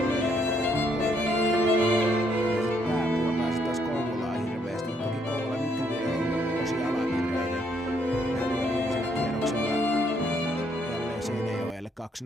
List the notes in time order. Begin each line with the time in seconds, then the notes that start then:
Already playing: C2 F2 A3 C4 D4 F4 C5
0.10 D5
0.21 C4 E5
0.47 A3 F4 C5
0.63 F5
0.72 D2 A3 D4 F5
0.99 A3 F4 D5 E5
1.15 D5
1.25 F4 F5
1.53 A3 F4 D5
1.67 E5
1.78 A2 D5
2.03 A3 F4 C5 D5
2.29 F4 B4
2.57 A3 F4 D5
2.70 A4
2.83 E2 B3 E4 A4
3.11 B3 E4 B4
3.37 G#4
3.65 B3 E4 B4
3.91 B2 F4
4.05 E4
4.18 B3 E4 F4 B4
4.34 G#4
4.46 A4
4.62 B4
4.71 B3 E4 B4 C5
4.88 D5
4.99 A2 C4 E5
5.24 C4 E4 A4 D5
5.39 C5
5.50 E4 E5
5.79 C4 E4 A4
5.90 D5
6.03 E2 C5
6.29 C4 E4 A4 B4
6.56 A4
6.81 C4 E4 A4 C5
6.95 B4
7.07 F2 F4 A4
7.34 C4 F4 A4 C5
7.59 C4 A4
7.86 C4 F4 A4
7.97 B4
8.12 C2
8.37 C4 F4 A4 C5
8.51 D5
8.64 E5
8.89 C4 F4 A4
9.03 F5
9.15 D2 A3 F5
9.41 D4 F4 A4 E5
9.55 D5
9.66 D4 F5
9.92 D4 F4 A4
10.07 E5
10.18 E2 G#3 B3 D5
10.45 B3 E4 G#4
10.56 C5
10.71 D5
10.98 B3 E4 G#4
11.12 B4
11.23 A2 A3 C4 B4
11.53 C4 E4 A4